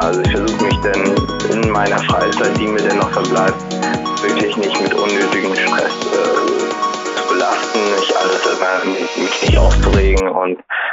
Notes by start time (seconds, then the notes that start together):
Already playing: D#3 G#3 B3 G#4 G#5, riser
0.02 open hi-hat
0.13 closed hi-hat, shaker
0.24 G#3 B3 D#4 B4 D#5, kick, closed hi-hat, shaker
0.36 closed hi-hat, shaker
0.48 open hi-hat
0.59 G#3 B3 D#4 B4 D#5 B5, closed hi-hat, shaker
0.71 kick, closed hi-hat, shaker
0.82 closed hi-hat, shaker
0.93 G#3 B3 D#4 C#5, open hi-hat
1.05 G#3 B3 D#4 B4 G#5, closed hi-hat, shaker
1.17 C#6, kick, closed hi-hat, shaker
1.28 G#3 B3 D#4 B4 C#6, closed hi-hat, shaker
1.40 G#3 B3 D#4 B4 C#5, open hi-hat
1.51 closed hi-hat, shaker
1.63 kick, closed hi-hat, shaker
1.74 G#3 B3 D#4 B4 C#5, closed hi-hat, shaker
1.86 open hi-hat
1.98 closed hi-hat, shaker
2.09 F#3 A#3 D#4 F#4 A#4 D#5 F#5, kick, closed hi-hat, shaker
2.21 C#6, closed hi-hat, shaker
2.32 open hi-hat
2.43 F#3 A#3 D#4 F#4 A#4 D#5 F#5, closed hi-hat, shaker
2.55 kick, closed hi-hat, shaker
2.67 closed hi-hat, shaker
2.78 F#3 A#3 D#4 C#5, open hi-hat
2.90 A#3 D#4 F#4 D#5 G#5 A#5, closed hi-hat, shaker
3.01 F#3 A#3 D#4 F#4 A#4 D#5 F#5, kick, closed hi-hat, shaker
3.13 C#6, closed hi-hat, shaker
3.25 open hi-hat
3.36 F#3 A#3 D#4 F#4 A#4 D#5 F#5, closed hi-hat, shaker
3.48 kick, closed hi-hat, shaker
3.59 closed hi-hat, shaker
3.70 F#3 A#3 D#4 C#5, open hi-hat
3.82 A#3 D#4 F#4 D#5 G#5 A#5, closed hi-hat, shaker
3.93 F#3 A#3 D#4 F#4 G#4 A#4 F#5, kick, closed hi-hat, shaker
4.06 C#6, closed hi-hat, shaker
4.17 open hi-hat
4.28 F#3 A#3 D#4 F#4 A#4 D#5 F#5, closed hi-hat, shaker
4.40 kick, closed hi-hat, shaker
4.52 closed hi-hat, shaker
4.63 F#3 A#3 D#4 C#5, open hi-hat
4.75 A#3 D#4 F#4 D#5 G#5 A#5, closed hi-hat, shaker
4.86 F#3 A#3 D#4 F#4 A#4 D#5 F#5, kick, closed hi-hat, shaker
4.98 C#6, closed hi-hat, shaker
5.09 open hi-hat
5.20 F#3 A#3 D#4 F#4 A#4 D#5 F#5, closed hi-hat, shaker
5.32 kick, closed hi-hat, shaker
5.44 closed hi-hat, shaker
5.55 F#3 A#3 D#4 C#5, open hi-hat
5.67 A#3 D#4 F#4 D#5 G#5 A#5, closed hi-hat, shaker
5.78 C#3 F#3 G#3 A#3 D#4 F#4 A#4 D#5 F#5, kick, closed hi-hat, shaker
5.90 C#6, closed hi-hat, shaker
6.02 kick, open hi-hat
6.12 F#3 A#3 D#4 F#4 A#4 D#5 F#5, closed hi-hat, shaker
6.24 F#3 A#3 D#4 F#4 A#4 D#5 F#5, kick, closed hi-hat, shaker
6.36 C#6, closed hi-hat, shaker
6.48 kick, open hi-hat
6.58 F#3 A#3 D#4 F#4 A#4 D#5 F#5, closed hi-hat, shaker
6.70 F#3 A#3 D#4 F#4 A#4 D#5 F#5, kick, closed hi-hat, shaker
6.82 C#6, closed hi-hat, shaker
6.94 kick, open hi-hat
7.05 F#3 A#3 D#4 F#4 A#4 D#5 F#5, closed hi-hat, shaker
7.16 F#3 A#3 D#4 F#4 A#4 D#5 F#5, kick, closed hi-hat, shaker
7.28 C#6, closed hi-hat, shaker
7.40 kick, open hi-hat
7.51 F#3 A#3 D#4 F#4 A#4 D#5 F#5, closed hi-hat, shaker
7.62 F#3 A#3 D#4 F#4 A#4 D#5 F#5, kick, closed hi-hat, shaker
7.75 C#6, kick, closed hi-hat, shaker
7.86 F#3 A#3 D#4 F#4 A#4 D#5 F#5, kick, open hi-hat
7.98 C#6, kick, closed hi-hat, shaker
8.09 F#3 A#3 D#4 F#4 A#4 D#5 F#5, kick, closed hi-hat, shaker
8.21 C#6, kick, closed hi-hat, shaker
8.32 F#3 A#3 D#4 F#4 A#4 D#5 F#5, kick, open hi-hat
8.44 C#6, kick, closed hi-hat, shaker
8.55 F#3 A#3 D#4 A#4, reverse cymbal
8.78 F#3 A#3 D#4 A#4
9.01 F#3 A#3 D#4 A#4
9.24 F#3 A#3 D#4 A#4
9.48 G#1 D#3 G#3 B3 D#4 G#4 B4 D#5, kick, closed hi-hat, crash, sub drop, shaker
9.59 closed hi-hat
9.71 open hi-hat, shaker
9.82 G#1 G#3 B3 D#4 B4 D#5, closed hi-hat, shaker
9.94 kick, snare, closed hi-hat, shaker
10.06 closed hi-hat
10.17 open hi-hat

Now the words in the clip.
Also ich versuche mich dann in meiner Freizeit, die mir denn noch verbleibt, wirklich nicht mit unnötigem Stress äh, zu belasten, nicht alles immer, mich nicht aufzuregen und